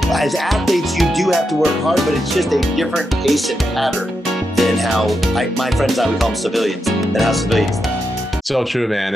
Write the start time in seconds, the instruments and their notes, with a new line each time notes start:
Already playing: grand piano A#5
0.02 slap bass E2, clean electric guitar G#3 C#4 F#4 B4, fm electric piano G#3 C#4 E4 F#4 A#4, kick, closed hi-hat
0.10 fm electric piano B4
0.19 muted clean electric guitar stroke
0.35 muted clean electric guitar stroke, closed hi-hat
0.51 slap bass F#2, clean electric guitar G#3 C#4 F#4 B4, kick
0.68 muted clean electric guitar stroke, snare, closed hi-hat
0.83 slap bass E2, clean electric guitar G#3 C#4 F#4 B4
1.00 slap bass E3, clean electric guitar G#3 C#4 F#4 B4, grand piano G#5, kick, closed hi-hat
1.16 muted clean electric guitar stroke
1.33 grand piano F#5, closed hi-hat
1.49 muted clean electric guitar stroke
1.65 slap bass F#2, clean electric guitar G#3 C#4 F#4 B4, fm electric piano G#3 C#4 E4 F#4 B4, horn section G#3 C#4 F#4 C#5, closed hi-hat
1.81 muted clean electric guitar stroke
1.97 slap bass E2, fm electric piano G3 B3 D4 E4 B4, horn section B3 D4 G4 D5, muted clean electric guitar stroke, snare, closed hi-hat
2.14 slap bass C#2, muted clean electric guitar stroke, snare
2.30 slap bass E2, clean electric guitar G3 D4 E4 B4, closed hi-hat
2.47 slap bass F2, muted clean electric guitar stroke
2.62 slap bass F#2, fm electric piano F#3 A#3 C#4 D#4 A#4, clean electric guitar A#3 C#4 F#4 A#4, kick, closed hi-hat
2.95 muted clean electric guitar stroke, closed hi-hat
3.11 slap bass F#2, clean electric guitar A#3 C#4 F#4 A#4, kick
3.27 muted clean electric guitar stroke, snare, closed hi-hat
3.44 clean electric guitar A#3 C#4 F#4 A#4
3.59 slap bass A#2, clean electric guitar A#3 C#4 F#4 A#4, kick, closed hi-hat
3.76 muted clean electric guitar stroke
3.93 slap bass F#3, closed hi-hat
4.09 muted clean electric guitar stroke
4.25 fm electric piano F#3 A#3 C#4 D#4 A#4, clean electric guitar A#3 C#4 F#4 A#4, horn section A#3 C#4 F#4 C#5, closed hi-hat
4.42 slap bass F#2, muted clean electric guitar stroke
4.57 slap bass F#2, fm electric piano F#3 A#3 C#4 D#4 A#4, horn section A#3 C#4 F#4 C#5, muted clean electric guitar stroke, snare, closed hi-hat
4.74 muted clean electric guitar stroke, snare
4.89 slap bass F2, clean electric guitar A#3 C#4 F#4 A#4, closed hi-hat
5.06 muted clean electric guitar stroke, snare
5.22 slap bass F#2, clean electric guitar F#3 C#4 E4 A#4, fm electric piano F#3 A#3 C#4 E4 A#4, kick, closed hi-hat
5.39 muted clean electric guitar stroke
5.56 muted clean electric guitar stroke, closed hi-hat
5.72 slap bass G#2, clean electric guitar F#3 C#4 E4 A#4, kick
5.88 muted clean electric guitar stroke, snare, closed hi-hat
6.04 slap bass F#2, clean electric guitar F#3 C#4 E4 A#4
6.20 clean electric guitar F#3 C#4 E4 A#4, slap bass F#3, kick, closed hi-hat
6.37 muted clean electric guitar stroke
6.54 snare
6.70 muted clean electric guitar stroke
6.86 slap bass F#2, clean electric guitar F#3 C#4 E4 A#4, fm electric piano F#3 A#3 C#4 E4 G#4, horn section A#3 C#4 F#4 C#5, high tom
7.03 muted clean electric guitar stroke, high tom
7.18 slap bass B1, fm electric piano F#3 B3 C#4 D#4 A#4, horn section A#3 C#4 F#4 C#5, muted clean electric guitar stroke, mid tom
7.35 slap bass A#1, muted clean electric guitar stroke
7.51 slap bass A1, clean electric guitar F#3 C#4 D#4 A#4, floor tom
7.68 slap bass A#1, muted clean electric guitar stroke, floor tom
7.84 slap bass B1, fm electric piano F#3 B3 C#4 D#4 A#4, clean electric guitar F#3 C#4 D#4 A#4, grand piano F#5, kick, crash
8.01 muted clean electric guitar stroke, closed hi-hat
8.17 muted clean electric guitar stroke, closed hi-hat
8.33 slap bass D#2, clean electric guitar F#3 C#4 D#4 A#4, kick, closed hi-hat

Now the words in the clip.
as athletes, you do have to work hard, but it's just a different pace and pattern than how I, my friends and I we call them civilians than how civilians live. So true, man.